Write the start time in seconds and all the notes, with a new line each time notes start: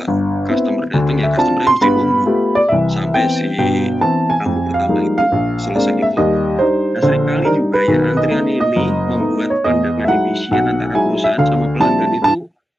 0.08 G1
0.49 B3 C4 E4
0.94 D2 D3
1.23 E5
1.37 C4 D4 F4 A5
1.67 C6
1.81 G2 B3 B5
2.26 A3 B3 F4 G4
2.55 D5
2.69 C2 E3 E5
3.14 E3 B3 C4 G5
3.58 G1 B2 G5
4.01 E3 B3 C4 A5
4.30 G#5
4.46 F2
4.74 F5
4.89 F3 G3 G#3 A#3 D#4
5.18 F5
5.32 A#1
5.75 G#3 A#3 C4 D4
6.02 E5
6.17 D#2 G3 D#5
6.59 G3 D4 D#4 C5
7.02 A#1 D3 C5
7.45 G3 D4 D#4 A#4
7.73 B4
7.88 B1 D#3
8.17 D#5
8.30 A3 B3 D#4
8.60 D#5
8.76 F#1
9.19 A3 B3 D#4
9.50 C#5
9.64 E2 D#5
10.04 F#3 G#3 D#4 E4 E5 F#5
10.51 B1 F#5
10.94 F#3 G#3 D#4 E4 G#5
11.24 E5
11.38 D2 D3 F5
11.80 F3 G3 C4 D4 E4 A5
12.22 G2 A5